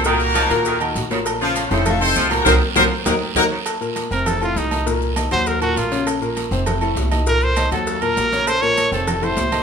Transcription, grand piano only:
\new Staff \with { instrumentName = "Grand piano" } { \time 4/4 \key bes \minor \tempo 4 = 200 <bes, bes bes'>4 <ees ees' ges'>8 <bes, bes bes'>4 <ees ees' ges'>4 <bes, bes bes'>8~ | <bes, bes bes'>8 <des des' f'>4 <a, a a'>4 <c c' ees'>4 <bes, bes bes'>8 | <ges bes c'>8 r8 <ges bes c'>8 r8 <ges bes ees'>8 r8 <ges bes ees'>8 r8 | r8 <bes, bes bes'>4 <c c' c''>4 <a, a a'>4 <ees ees' ees''>8 |
<bes, bes bes'>4 <ees ees' ees''>8 <ges ges' ges''>4 <bes, bes bes'>4 <des des' des''>8~ | <des des' des''>8 <bes, bes bes'>4 <c c' c''>4 <a, a a'>4 <ees ees' ees''>8 | <bes, bes bes'>4 <ees ees' ees''>8 <ges ges' ges''>4 <bes, bes bes'>4 <des des' des''>8~ | <des des' des''>8 <bes, bes bes'>4 <c c' c''>4 <a, a a'>4 <ees ees' ees''>8 | }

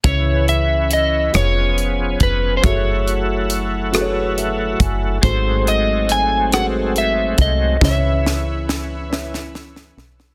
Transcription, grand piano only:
<<
  \new Staff \with { instrumentName = "Grand piano" } { \time 6/8 \key cis \minor \tempo 4. = 46 <cis' e' b' cis''>4 r8 <eis' gis' b' cis''>4 r8 | <fis' gis' a' e''>4 r8 <fis' gis' a' b' cis''>4 r8 | <fis' gis' a' bis'>4 r8 <fis' gis' a' b' bis'>4 r8 | <cis' e' b' bis' cis''>4 r8 <cis' e' b' e''>4 r8 | }
  \new Staff \with { instrumentName = "Grand piano" } { \clef bass \time 6/8 \key cis \minor cis4. r4. | r2 e''8 gis''8 | gis,4. r4. | cis4. r4. | }
>>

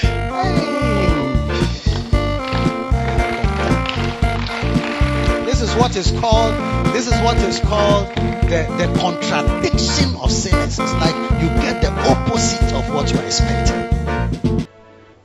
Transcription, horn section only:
\new Staff \with { instrumentName = "Horn section" } { \time 4/4 \key g \minor \tempo 4 = 114 r2 <f d' bes'>16 r8 <f d' bes'>8 r8. | r2 <f d' bes'>16 r8 <f d' bes'>8 r8. | r2 <f d' bes'>16 r8 <f d' bes'>8 r8. | r2 <f d' bes'>16 r8 <f d' bes'>8 r8. |
r2 <f d' bes'>16 r8 <f d' bes'>8 r8. | r2 <f d' bes'>16 r8 <f d' bes'>8 r8. | r2 <f d' bes'>16 r8 <f d' bes'>8 r8. | }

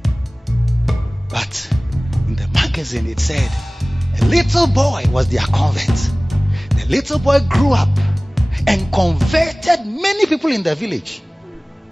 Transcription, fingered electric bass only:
\new Staff \with { instrumentName = "Fingered electric bass" } { \clef bass \time 4/4 \key g \minor \tempo 4 = 72 r8 bes,,8 g,,8. r8 f,,16 f,,8 r4 | \key f \dorian r8 f,,8 aes,,16 aes,,16 g,,16 r16 f,,8 g,,16 r16 f,,8 g,,16 r16 | r8 f,,8 g,,8. r8 f,,16 f,,8 r4 | }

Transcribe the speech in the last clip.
But in the magazine it said a little boy was their convert. The little boy grew up and converted many people in the village,